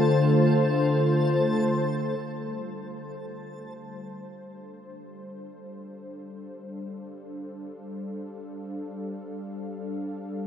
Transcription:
Already playing: analog synth pad D3 A3 F4 C5 G5, synth texture A4 A5, pedal steel guitar F5
2.21 analog synth pad G3
2.42 analog synth pad D4
2.95 analog synth pad A4
3.71 analog synth pad F5

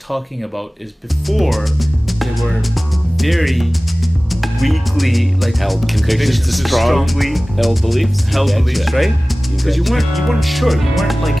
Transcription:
1.10 fingered electric bass D2, kick, cabasa
1.25 cabasa
1.39 high conga
1.52 kick, cabasa
1.66 cabasa
1.80 high conga, cabasa
1.93 fingered electric bass A1, kick
2.08 low conga, cabasa
2.21 cross-stick, high conga, cabasa
2.36 cabasa
2.49 low conga
2.64 high conga, cabasa
2.76 fingered electric bass D2, cabasa
2.91 kick, low conga, cabasa
3.04 fingered electric bass E2
3.19 high conga, cabasa
3.32 kick, cabasa
3.47 cabasa
3.60 high conga
3.74 kick, cabasa
3.87 cabasa
4.02 high conga, cabasa
4.15 fingered electric bass A1, kick
4.30 low conga, cabasa
4.43 cross-stick, high conga, cabasa
4.58 cabasa
4.71 fingered electric bass F#2, kick
4.86 kick, high conga, cabasa
4.99 cabasa
5.14 cabasa
5.42 high conga, cabasa
5.54 fingered electric bass A1, kick, cabasa
5.69 cabasa
5.83 high conga
5.96 kick, cabasa
6.10 cabasa
6.25 high conga, cabasa
6.37 fingered electric bass E1, kick
6.52 low conga, cabasa
6.65 cross-stick, high conga, cabasa
6.80 cabasa
6.93 low conga
7.07 high conga, cabasa
7.20 fingered electric bass A1, cabasa
7.35 kick, low conga, cabasa
7.49 fingered electric bass G1
7.63 high conga, cabasa
7.76 kick, cabasa
7.91 cabasa
8.03 high conga
8.19 kick, cabasa
8.32 cabasa
8.47 high conga, cabasa
8.60 fingered electric bass D2, kick
8.75 low conga, cabasa
8.87 cross-stick, high conga, cabasa
9.02 cabasa
9.15 fingered electric bass B1, kick
9.30 kick, high conga, cabasa
9.44 cabasa
9.58 cabasa
9.86 high conga, cabasa
9.95 fingered electric bass D2, clean electric guitar D3 D4 E4, kick
10.00 clean electric guitar F#4 C#5, cabasa
10.15 cabasa
10.27 high conga
10.41 kick, cabasa
10.55 cabasa
10.69 high conga, cabasa
10.78 fingered electric bass A1, clean electric guitar D3 D4 E4, kick
10.84 clean electric guitar F#4 C#5
10.97 low conga, cabasa
11.10 cross-stick, high conga, cabasa
11.25 cabasa

